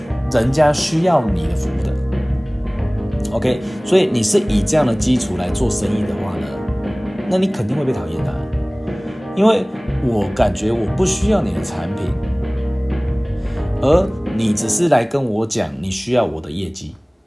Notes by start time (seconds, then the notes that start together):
Already playing: A#3 D#4 G4 A#4 C5 D5 D#5 C6
0.08 C2 A#3 D#4 G4 D5, kick, closed hi-hat
0.28 D#5
0.43 A#4, kick, closed hi-hat
0.61 C6, closed hi-hat
0.77 C5, snare, open hi-hat
0.96 G4, snare
1.09 A#3 D#4 A#4 D5, closed hi-hat
1.29 D#5, kick
1.44 C2 A#4, closed hi-hat
1.63 C6, snare
1.79 C5, closed hi-hat
1.97 G4
2.12 D5, snare, closed hi-hat
2.30 D#5, kick
2.45 G1 A#4, closed hi-hat
2.64 C6, snare
2.78 G#1 G#3 A#3 C4 D#4 C5, kick, closed hi-hat
2.98 G4, closed hi-hat
3.11 D5, kick, closed hi-hat
3.31 D#5
3.46 A#4, snare, closed hi-hat
3.65 C6, snare
3.78 G#3 A#3 C4 D#4 C5, closed hi-hat
3.99 G4
4.14 D5, closed hi-hat
4.33 D#5, snare
4.47 G#1 A#4, snare, closed hi-hat
4.67 C6
4.81 C5, snare, closed hi-hat
5.00 G4, kick
5.15 D5, snare, closed hi-hat
5.34 D#5, snare
5.47 G#1 G#3 A#3 C4 D#4 A#4, kick, closed hi-hat
5.67 C6
5.82 C5, snare, closed hi-hat
6.01 G4, snare, closed hi-hat
6.16 D5, snare, closed hi-hat
6.35 D#5, snare, closed hi-hat
6.50 A#3 C4 D#4 A#4, closed hi-hat
6.68 C6, kick
6.84 C5, snare, closed hi-hat
7.02 G4, snare
7.18 D5, snare, closed hi-hat
7.37 D#5
7.52 A#4, closed hi-hat
7.69 C6, snare, closed hi-hat
7.85 A#3 C4 D#4 G#4 C5
8.05 G4
8.16 C2 A#3 D#4 G4, kick, closed hi-hat, maracas
8.21 C5
8.37 G4, closed hi-hat, maracas
8.53 D5, kick, closed hi-hat
8.71 D#5, maracas
8.87 A#4, snare, closed hi-hat, maracas
9.05 C6, snare, maracas
9.19 A#3 D#4 G4 C5, closed hi-hat
9.38 G4, maracas
9.54 D5, closed hi-hat, maracas
9.72 D#5, snare, maracas
9.88 C2 A#4, snare, closed hi-hat
10.06 C6, maracas
10.21 C5, snare, closed hi-hat, maracas
10.40 G4, kick, maracas
10.54 D5, closed hi-hat
10.72 D#5, snare, maracas
10.86 C2 A#3 D#4 G4 A#4, kick, closed hi-hat, maracas
11.06 C6, maracas
11.21 C5, kick, closed hi-hat
11.40 G4, closed hi-hat, maracas
11.55 D5, snare, open hi-hat, maracas
11.74 D#5, snare, maracas
11.87 A#3 D#4 A#4, closed hi-hat
12.07 C6, kick, maracas
12.22 C2 C5, closed hi-hat, maracas
12.41 G4, snare, maracas
12.57 D5, closed hi-hat
12.75 D#5, maracas
12.89 A#4, snare, closed hi-hat, maracas
13.08 C6, kick, maracas
13.24 G1 C5, closed hi-hat
13.42 G4, snare, maracas
13.56 G#1 A#3 C4 D#4 G#4 D5, kick, closed hi-hat, maracas
13.76 D#5, closed hi-hat, maracas
13.92 A#4, kick, closed hi-hat
14.10 C6, maracas
14.24 C5, snare, closed hi-hat, maracas
14.43 G4, snare, maracas
14.57 G#3 A#3 C4 D#4 D5, closed hi-hat
14.76 D#5, maracas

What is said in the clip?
人家需要你的服务的，OK，所以你是以这样的基础来做生意的话呢，那你肯定会被讨厌的，因为我感觉我不需要你的产品，而你只是来跟我讲你需要我的业绩